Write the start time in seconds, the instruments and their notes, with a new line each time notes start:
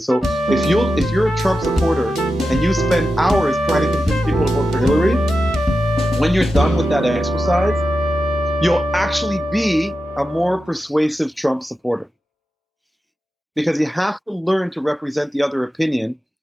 0.10 trumpet A4
0.23 upright bass D2, trumpet D5, ride
0.48 grand piano G3 C4 F4 A4
0.63 hi-hat pedal, ride
1.00 upright bass A1, trumpet C5, ride
1.26 trumpet A4
1.39 hi-hat pedal, ride
1.62 grand piano F3 B3 E4 G4, trumpet A4, muted upright bass stroke, ride
1.76 upright bass D2, trumpet G4, ride
2.04 trumpet G4
2.15 grand piano F3 B3 E4 G4, trumpet A4, hi-hat pedal, ride
2.40 trumpet C5, snare, ride
2.53 upright bass A1
2.77 grand piano B2 F3 E4 G4
2.91 hi-hat pedal, ride
3.18 trumpet A4
3.30 upright bass D2, trumpet D5, ride
3.67 grand piano F3 B3 E4 G4, hi-hat pedal, ride
3.93 ride
4.06 upright bass A1, trumpet C5, snare, ride
4.24 trumpet G4
4.31 grand piano F3 B3 E4 G4, trumpet A4, kick
4.47 hi-hat pedal, ride
4.72 trumpet A4, ride
4.81 trumpet B4
4.86 upright bass D2, grand piano G3 C4 F4 A4, trumpet C5, ride
5.14 trumpet D5
5.28 trumpet E5, hi-hat pedal, ride
5.54 trumpet D5, muted upright bass stroke, kick, ride
5.67 upright bass A1
5.97 snare
6.12 snare, hi-hat pedal
6.41 snare
6.54 grand piano D2 D3 E3 F3 C4 G4, upright bass D2, trumpet D5, kick, crash
6.85 cymbal swell
7.00 grand piano B4
7.08 grand piano D5
7.15 grand piano F5
7.25 grand piano A5
7.35 grand piano C6
7.45 grand piano E6
7.57 grand piano G6
7.70 grand piano B6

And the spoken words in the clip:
So if you if you're a Trump supporter and you spend hours trying to convince people to vote for Hillary, when you're done with that exercise, you'll actually be a more persuasive Trump supporter. Because you have to learn to represent the other opinion.